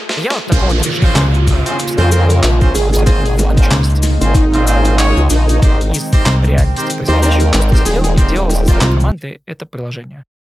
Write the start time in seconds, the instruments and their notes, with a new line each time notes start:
0.09 snare
0.30 snare
0.51 wobble bass A#1, analog synth pad C#3 G#3 A#3 F4, horn section C4 C#4 F4 G#4 C5, kick, closed hi-hat, crash, downlifter, cabasa
0.69 closed hi-hat, cabasa
0.83 cabasa
1.02 horn section C4 C#4 F4 G#4 C5, kick, cabasa
1.15 fm bass C#2, clap, closed hi-hat, cabasa
1.34 cabasa
1.47 kick, open hi-hat, cabasa
1.66 horn section C4 C#4 F4 G#4 C5, closed hi-hat, cabasa
1.79 closed hi-hat, cabasa
1.98 wobble bass F2, horn section C4 C#4 F4 G#4 C5, closed hi-hat, cabasa
2.11 horn section C4 C#4 F4 G#4 C5, digital synth lead A#4, cabasa
2.29 digital synth lead A#4, closed hi-hat, cabasa
2.43 wobble bass A#1, clap, closed hi-hat, cabasa
2.61 horn section C4 C#4 F4 G#4 C5, kick, cabasa
2.74 wobble bass G#1, digital synth lead G#4, open hi-hat, cabasa
2.92 digital synth lead G#4, closed hi-hat, cabasa
3.06 horn section C4 C#4 F4 G#4 C5, analog synth pad D#4, digital synth lead G#4, kick, closed hi-hat, cabasa
3.24 digital synth lead G#4, closed hi-hat, cabasa
3.39 snare, cabasa
3.57 horn section C4 C#4 F4 G#4 C5, kick, closed hi-hat, cabasa
3.71 fm bass C#2, clap, closed hi-hat, cabasa
3.90 cabasa
4.03 snare, open hi-hat, cabasa
4.21 wobble bass G#1, horn section C4 C#4 F4 G#4 C5, closed hi-hat, cabasa
4.34 digital synth lead D#4, kick, closed hi-hat, cabasa
4.53 horn section C4 C#4 F4 G#4 C5, closed hi-hat, cabasa
4.67 horn section C4 C#4 F4 G#4 C5, cabasa
4.85 closed hi-hat, cabasa
4.98 horn section C#4 F4 G#4 C#5, clap, closed hi-hat, cabasa
5.17 wobble bass C#2, cabasa
5.30 wobble bass A#1, digital synth lead D#4, open hi-hat, cabasa
5.49 closed hi-hat, cabasa
5.62 wobble bass G#1, analog synth pad D#3 C4 G5, horn section C4 D#4 G4 A#4 C5, kick, closed hi-hat, cabasa
5.81 closed hi-hat, cabasa
5.94 cabasa
6.12 horn section C4 D#4 G4 A#4 C5, kick, closed hi-hat, cabasa
6.26 fm bass C2, clap, closed hi-hat, cabasa
6.44 cabasa
6.58 kick, open hi-hat, cabasa
6.76 horn section C4 D#4 G4 A#4 C5, closed hi-hat, cabasa
6.90 closed hi-hat, cabasa
7.08 wobble bass D#2, horn section C4 D#4 G4 A#4 C5, closed hi-hat, cabasa
7.22 horn section C4 D#4 G4 A#4 C5, digital synth lead A#4, cabasa
7.40 digital synth lead A#4, closed hi-hat, cabasa
7.53 wobble bass G#1, clap, closed hi-hat, cabasa
7.72 horn section C4 D#4 G4 A#4 C5, kick, cabasa
7.85 wobble bass D#1, digital synth lead G#4, open hi-hat, cabasa
8.04 digital synth lead G#4, closed hi-hat, cabasa
8.17 horn section C4 D#4 G4 A#4 C5, kick, closed hi-hat, cabasa
8.36 closed hi-hat, cabasa
8.49 snare, cabasa
8.68 horn section C4 D#4 G4 A#4 C5, digital synth lead F4, kick, closed hi-hat, cabasa
8.81 fm bass C2, digital synth lead F4, clap, closed hi-hat, cabasa
9.00 cabasa